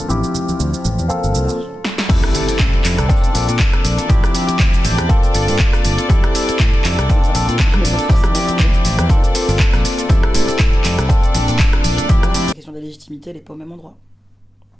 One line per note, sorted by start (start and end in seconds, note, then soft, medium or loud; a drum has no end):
0.00 1.60 F3 medium
0.00 1.60 F6 medium
0.08 0.21 A1 medium
0.08 1.08 F3 medium
0.08 1.05 F3 medium
0.08 1.05 C4 medium
0.08 1.09 C4 medium
0.08 1.05 E4 medium
0.08 1.10 E4 medium
0.08 1.05 G4 medium
0.08 1.10 G4 medium
0.08 shaker soft
0.24 shaker soft
0.34 tambourine medium
0.34 low conga medium
0.34 shaker medium
0.48 muted fingered electric bass stroke soft
0.48 tambourine soft
0.48 high conga medium
0.48 shaker soft
0.60 0.71 D2 medium
0.60 tambourine soft
0.60 shaker soft
0.74 shaker soft
0.84 0.96 A1 medium
0.84 tambourine medium
0.84 low conga medium
0.84 shaker medium
0.98 1.08 E2 medium
0.98 tambourine medium
0.98 shaker soft
1.08 1.59 A#3 medium
1.08 1.59 C4 medium
1.08 1.60 C4 medium
1.08 1.59 F4 medium
1.08 2.10 F4 medium
1.08 1.60 A4 medium
1.08 2.10 A4 medium
1.08 tambourine soft
1.08 high conga medium
1.08 shaker soft
1.24 1.33 G1 medium
1.24 shaker soft
1.35 1.46 C2 medium
1.35 tambourine medium
1.35 shaker medium
1.49 tambourine medium
1.49 shaker soft
1.85 snare medium
1.98 snare medium
2.09 2.21 F2 loud
2.09 2.33 G3 medium
2.09 3.05 C4 medium
2.09 2.34 C4 medium
2.09 10.08 D4 medium
2.09 3.05 E4 medium
2.09 2.34 E4 loud
2.09 3.05 G4 medium
2.09 3.05 A4 medium
2.09 2.35 A4 medium
2.09 10.09 D5 medium
2.09 kick loud
2.09 closed hi-hat medium
2.09 crash loud
2.09 impact medium
2.09 shaker soft
2.24 cross-stick medium
2.24 closed hi-hat soft
2.34 2.48 G3 medium
2.34 2.49 C4 medium
2.34 2.48 E4 medium
2.34 2.47 A4 medium
2.34 open hi-hat loud
2.34 shaker medium
2.48 2.59 C4 medium
2.48 2.59 E4 medium
2.48 2.59 A4 medium
2.48 muted fingered electric bass stroke soft
2.48 closed hi-hat medium
2.48 shaker soft
2.59 2.71 A2 medium
2.59 2.83 G3 medium
2.59 2.84 C4 loud
2.59 2.84 E4 medium
2.59 2.85 A4 loud
2.59 kick loud
2.59 clap loud
2.59 closed hi-hat medium
2.59 shaker soft
2.73 closed hi-hat soft
2.84 2.96 F2 medium
2.84 2.98 G3 medium
2.84 2.98 C4 medium
2.84 2.98 E4 medium
2.84 2.97 A4 medium
2.84 clap medium
2.84 open hi-hat loud
2.84 shaker medium
2.98 3.08 C2 medium
2.98 3.09 C4 soft
2.98 3.10 E4 medium
2.98 3.09 A4 medium
2.98 cross-stick medium
2.98 closed hi-hat medium
2.98 shaker soft
3.09 3.23 F3 medium
3.09 3.23 A#3 medium
3.09 4.05 C4 medium
3.09 4.05 D4 medium
3.09 3.23 D4 medium
3.09 4.05 F4 medium
3.09 4.05 A4 medium
3.09 3.22 A4 medium
3.09 kick loud
3.09 closed hi-hat medium
3.09 shaker soft
3.23 3.34 A#3 medium
3.23 3.34 D4 medium
3.23 3.34 A4 medium
3.23 closed hi-hat soft
3.23 shaker soft
3.34 3.46 A#1 loud
3.34 3.48 F3 medium
3.34 3.48 A#3 medium
3.34 3.48 D4 medium
3.34 3.47 A4 medium
3.34 open hi-hat loud
3.34 shaker medium
3.48 3.58 A#2 medium
3.48 3.58 A#3 medium
3.48 3.59 D4 medium
3.48 3.59 A4 medium
3.48 closed hi-hat medium
3.48 shaker soft
3.59 3.98 F3 medium
3.59 3.98 A#3 medium
3.59 kick loud
3.59 clap loud
3.59 closed hi-hat medium
3.59 shaker soft
3.73 cross-stick medium
3.73 closed hi-hat soft
3.85 3.96 A#1 medium
3.85 open hi-hat loud
3.85 shaker medium
3.98 4.09 A#3 soft
3.98 4.09 D4 medium
3.98 4.09 A4 medium
3.98 closed hi-hat medium
3.98 shaker soft
4.09 4.21 A1 loud
4.09 4.33 F3 medium
4.09 5.05 F3 medium
4.09 5.05 C4 medium
4.09 4.33 C4 loud
4.09 5.05 E4 medium
4.09 4.34 E4 loud
4.09 4.35 G4 loud
4.09 5.06 G4 medium
4.09 kick loud
4.09 closed hi-hat medium
4.09 shaker soft
4.24 cross-stick medium
4.24 closed hi-hat soft
4.24 shaker soft
4.34 4.48 F3 medium
4.34 4.48 C4 medium
4.34 4.47 E4 medium
4.34 4.46 G4 medium
4.34 open hi-hat loud
4.34 shaker medium
4.47 4.58 C4 medium
4.47 4.59 E4 medium
4.47 4.59 G4 medium
4.47 muted fingered electric bass stroke soft
4.47 closed hi-hat medium
4.47 shaker soft
4.59 4.71 D2 medium
4.59 4.83 F3 medium
4.59 4.83 C4 medium
4.59 4.84 E4 medium
4.59 4.84 G4 loud
4.59 kick loud
4.59 clap loud
4.59 closed hi-hat medium
4.59 shaker soft
4.74 closed hi-hat soft
4.74 shaker soft
4.84 4.96 A1 medium
4.84 4.98 F3 medium
4.84 4.98 C4 medium
4.84 4.98 E4 medium
4.84 4.97 G4 medium
4.84 open hi-hat loud
4.84 shaker medium
4.98 5.08 E2 medium
4.98 5.08 C4 soft
4.98 5.10 E4 medium
4.98 5.09 G4 medium
4.98 cross-stick medium
4.98 closed hi-hat medium
4.98 shaker soft
5.09 6.05 A#3 medium
5.09 5.23 A#3 medium
5.09 6.05 C4 medium
5.09 5.23 C4 medium
5.09 6.05 F4 medium
5.09 5.22 F4 medium
5.09 6.06 A4 medium
5.09 5.21 A4 medium
5.09 kick loud
5.09 closed hi-hat medium
5.09 shaker soft
5.23 5.33 C4 medium
5.23 5.34 F4 medium
5.23 5.34 A4 medium
5.23 closed hi-hat soft
5.23 shaker soft
5.34 5.46 G1 loud
5.34 5.48 A#3 medium
5.34 5.48 C4 medium
5.34 5.47 F4 medium
5.34 5.46 A4 medium
5.34 open hi-hat loud
5.34 shaker medium
5.47 5.58 G2 medium
5.47 5.58 C4 medium
5.47 5.59 F4 medium
5.47 5.59 A4 medium
5.47 open hi-hat medium
5.47 shaker soft
5.59 5.98 A#3 medium
5.59 5.98 C4 medium
5.59 5.98 F4 medium
5.59 kick loud
5.59 clap loud
5.59 closed hi-hat medium
5.59 shaker soft
5.73 cross-stick medium
5.73 closed hi-hat soft
5.73 shaker soft
5.85 5.96 G1 medium
5.85 open hi-hat loud
5.85 shaker medium
5.98 6.09 C4 soft
5.98 6.10 F4 medium
5.98 6.09 A4 medium
5.98 closed hi-hat medium
5.98 shaker soft
6.09 6.21 F2 loud
6.09 6.33 G3 medium
6.09 7.05 C4 medium
6.09 6.34 C4 loud
6.09 7.05 E4 medium
6.09 6.34 E4 loud
6.09 7.05 G4 medium
6.09 7.05 A4 medium
6.09 6.35 A4 loud
6.09 kick loud
6.09 closed hi-hat medium
6.09 shaker soft
6.24 cross-stick medium
6.24 closed hi-hat soft
6.34 6.48 G3 medium
6.34 6.48 C4 medium
6.34 6.48 E4 medium
6.34 6.47 A4 medium
6.34 open hi-hat loud
6.34 shaker medium
6.48 6.59 C4 medium
6.48 6.59 E4 medium
6.48 6.59 A4 medium
6.48 muted fingered electric bass stroke soft
6.48 closed hi-hat medium
6.48 shaker soft
6.59 6.71 A2 medium
6.59 6.83 G3 medium
6.59 6.83 C4 medium
6.59 6.84 E4 medium
6.59 kick loud
6.59 clap loud
6.59 closed hi-hat medium
6.59 shaker soft
6.74 closed hi-hat soft
6.84 6.96 F2 medium
6.84 6.98 G3 medium
6.84 6.98 C4 medium
6.84 6.98 E4 medium
6.84 6.97 A4 medium
6.84 clap medium
6.84 open hi-hat loud
6.84 shaker medium
6.98 7.08 C2 medium
6.98 7.09 C4 soft
6.98 7.10 E4 medium
6.98 7.09 A4 medium
6.98 cross-stick medium
6.98 closed hi-hat medium
6.98 shaker soft
7.09 7.23 F3 medium
7.09 7.23 A#3 medium
7.09 8.05 C4 medium
7.09 8.05 D4 medium
7.09 7.23 D4 medium
7.09 8.05 F4 medium
7.09 7.22 A4 medium
7.09 8.06 A4 medium
7.09 kick loud
7.09 closed hi-hat medium
7.09 shaker soft
7.23 7.34 A#3 medium
7.23 7.34 D4 medium
7.23 7.34 A4 medium
7.23 closed hi-hat soft
7.23 shaker soft
7.34 7.46 A#1 medium
7.34 7.48 F3 medium
7.34 7.48 A#3 medium
7.34 7.48 D4 medium
7.34 7.47 A4 medium
7.34 open hi-hat loud
7.34 shaker medium
7.48 7.58 A#2 medium
7.48 7.58 A#3 medium
7.48 7.59 D4 medium
7.48 7.59 A4 medium
7.48 closed hi-hat medium
7.48 shaker soft
7.59 7.98 F3 medium
7.59 7.98 A#3 medium
7.59 7.98 D4 medium
7.59 7.97 A4 medium
7.59 kick loud
7.59 clap loud
7.59 closed hi-hat medium
7.59 shaker soft
7.74 cross-stick medium
7.74 closed hi-hat soft
7.85 7.96 A#1 medium
7.85 open hi-hat loud
7.85 shaker medium
7.98 8.09 A#3 medium
7.98 8.10 D4 medium
7.98 8.09 A4 medium
7.98 closed hi-hat medium
7.98 shaker soft
8.09 8.21 A1 loud
8.09 8.33 F3 loud
8.09 9.05 F3 medium
8.09 9.05 C4 medium
8.09 8.33 C4 loud
8.09 9.05 E4 medium
8.09 8.34 E4 loud
8.09 8.35 G4 loud
8.09 9.06 G4 medium
8.09 kick loud
8.09 closed hi-hat medium
8.09 shaker soft
8.24 cross-stick medium
8.24 closed hi-hat soft
8.24 shaker soft
8.34 8.48 F3 medium
8.34 8.48 C4 medium
8.34 8.48 E4 medium
8.34 8.46 G4 medium
8.34 open hi-hat loud
8.34 shaker medium
8.48 8.58 C4 medium
8.48 8.59 E4 medium
8.48 8.59 G4 medium
8.48 muted fingered electric bass stroke soft
8.48 closed hi-hat soft
8.48 shaker soft
8.59 8.71 D2 medium
8.59 8.83 F3 medium
8.59 8.83 C4 medium
8.59 8.84 E4 loud
8.59 kick loud
8.59 clap loud
8.59 closed hi-hat medium
8.59 shaker soft
8.74 closed hi-hat soft
8.74 shaker soft
8.84 8.96 A1 medium
8.84 8.98 F3 medium
8.84 8.98 C4 medium
8.84 8.98 E4 medium
8.84 8.97 G4 medium
8.84 open hi-hat loud
8.84 shaker medium
8.98 9.08 E2 medium
8.98 9.09 C4 medium
8.98 9.10 E4 medium
8.98 9.09 G4 medium
8.98 cross-stick medium
8.98 closed hi-hat medium
8.98 shaker soft
9.09 10.05 A#3 medium
9.09 9.23 A#3 medium
9.09 10.05 C4 medium
9.09 9.24 C4 medium
9.09 10.05 F4 medium
9.09 9.23 F4 medium
9.09 10.06 A4 medium
9.09 9.22 A4 loud
9.09 kick loud
9.09 closed hi-hat medium
9.09 shaker soft
9.23 9.34 C4 medium
9.23 9.34 F4 medium
9.23 9.34 A4 medium
9.23 closed hi-hat soft
9.23 shaker soft
9.34 9.48 A#3 medium
9.34 9.49 C4 medium
9.34 9.48 F4 medium
9.34 9.47 A4 medium
9.34 open hi-hat loud
9.34 shaker medium
9.48 9.58 G1 medium
9.48 9.58 C4 soft
9.48 9.59 F4 medium
9.48 9.59 A4 medium
9.48 open hi-hat medium
9.48 shaker soft
9.59 9.98 A#3 medium
9.59 9.98 C4 loud
9.59 9.97 A4 medium
9.59 kick loud
9.59 clap loud
9.59 closed hi-hat medium
9.59 shaker soft
9.73 9.83 A#1 loud
9.73 cross-stick medium
9.73 closed hi-hat soft
9.73 shaker soft
9.85 open hi-hat loud
9.85 shaker medium
9.98 10.09 C4 soft
9.98 10.10 F4 medium
9.98 10.09 A4 medium
9.98 closed hi-hat medium
9.98 shaker soft
10.09 10.21 F2 loud
10.09 10.33 G3 medium
10.09 11.05 C4 medium
10.09 10.34 C4 loud
10.09 12.53 D4 medium
10.09 11.05 E4 medium
10.09 10.34 E4 medium
10.09 11.05 G4 medium
10.09 11.05 A4 medium
10.09 10.35 A4 loud
10.09 12.53 D5 medium
10.09 kick loud
10.09 closed hi-hat soft
10.09 tambourine soft
10.09 shaker soft
10.23 cross-stick medium
10.23 closed hi-hat soft
10.34 10.48 G3 medium
10.34 10.48 C4 medium
10.34 10.48 E4 medium
10.34 10.47 A4 medium
10.34 open hi-hat loud
10.34 tambourine loud
10.34 low conga medium
10.34 shaker medium
10.48 10.58 C4 soft
10.48 10.59 E4 medium
10.48 10.59 A4 medium
10.48 muted fingered electric bass stroke soft
10.48 closed hi-hat soft
10.48 tambourine medium
10.48 shaker soft
10.59 10.71 A2 medium
10.59 10.83 G3 medium
10.59 10.84 C4 medium
10.59 10.84 E4 loud
10.59 10.85 A4 medium
10.59 kick loud
10.59 clap loud
10.59 closed hi-hat medium
10.59 shaker soft
10.73 closed hi-hat soft
10.84 10.96 F2 medium
10.84 10.98 G3 medium
10.84 10.99 C4 medium
10.84 10.98 E4 medium
10.84 10.97 A4 medium
10.84 clap medium
10.84 open hi-hat loud
10.84 tambourine medium
10.84 low conga medium
10.84 shaker medium
10.98 11.08 C2 medium
10.98 11.10 C4 medium
10.98 11.10 E4 medium
10.98 11.09 A4 medium
10.98 cross-stick medium
10.98 closed hi-hat soft
10.98 tambourine soft
10.98 shaker soft
11.08 11.23 F3 medium
11.08 11.24 A#3 medium
11.08 12.05 C4 medium
11.08 12.05 D4 medium
11.08 11.23 D4 medium
11.08 12.05 F4 medium
11.08 12.05 A4 medium
11.08 11.22 A4 medium
11.08 kick loud
11.08 closed hi-hat medium
11.08 tambourine soft
11.08 shaker soft
11.23 11.34 A#3 medium
11.23 11.35 D4 medium
11.23 11.35 A4 medium
11.23 closed hi-hat soft
11.23 shaker soft
11.34 11.46 A#1 medium
11.34 11.48 F3 medium
11.34 11.49 A#3 medium
11.34 11.48 D4 medium
11.34 11.47 A4 medium
11.34 open hi-hat loud
11.34 tambourine medium
11.34 high conga medium
11.34 shaker medium
11.48 11.58 A#2 medium
11.48 11.58 A#3 medium
11.48 11.59 D4 medium
11.48 11.59 A4 medium
11.48 closed hi-hat soft
11.48 tambourine medium
11.48 shaker soft
11.59 11.98 F3 medium
11.59 11.98 A#3 medium
11.59 11.97 D4 medium
11.59 11.96 A4 loud
11.59 kick loud
11.59 clap loud
11.59 closed hi-hat medium
11.59 shaker soft
11.73 cross-stick medium
11.73 closed hi-hat soft
11.84 11.96 A#1 medium
11.84 open hi-hat loud
11.84 tambourine medium
11.84 high conga medium
11.84 shaker medium
11.97 12.09 A#3 medium
11.97 12.10 D4 medium
11.97 12.09 A4 medium
11.97 closed hi-hat medium
11.97 tambourine soft
11.97 low conga medium
11.97 shaker soft
12.09 12.21 A1 loud
12.09 12.33 F3 loud
12.09 12.53 F3 medium
12.09 12.53 C4 medium
12.09 12.34 C4 medium
12.09 12.53 E4 medium
12.09 12.34 E4 loud
12.09 12.53 G4 medium
12.09 12.35 G4 loud
12.09 kick loud
12.09 closed hi-hat medium
12.09 tambourine soft
12.09 high conga medium
12.09 shaker soft
12.23 cross-stick medium
12.23 closed hi-hat soft
12.23 shaker soft
12.34 12.48 F3 medium
12.34 12.48 C4 medium
12.34 12.47 E4 medium
12.34 12.46 G4 medium
12.34 open hi-hat loud
12.34 tambourine loud
12.34 low conga medium
12.34 shaker medium
12.48 12.53 E4 medium
12.48 12.53 G4 medium
12.48 muted fingered electric bass stroke soft
12.48 closed hi-hat medium
12.48 tambourine soft
12.48 high conga medium
12.48 shaker soft